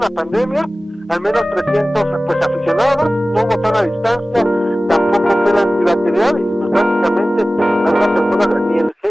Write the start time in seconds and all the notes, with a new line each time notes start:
Already playing: G3 A#3 F4 C5
0.32 F3 G#3 D#4
1.28 D5
1.34 D#5
1.67 D3 F#3 C4 D5
2.01 B4
2.34 C5
2.68 D5
3.01 A#2 G#3 D4 A#4
3.37 C5
3.70 D5
4.36 G3 A#3 D4 F4 A4
4.45 A#4
4.89 G3 A#3 D4 F4 A#4
5.23 G3 A#3 D4 F4 A#4
6.72 G#3 B3 D4 F4 A#4
7.58 G#3 B3 D4 F4 A#4
7.92 G#3 B3 D4 F4 A#4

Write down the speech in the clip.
la pandemia, al menos 300 pues aficionados. No hubo a distancia, tampoco gel antibacterial y pues prácticamente algunas personas ni el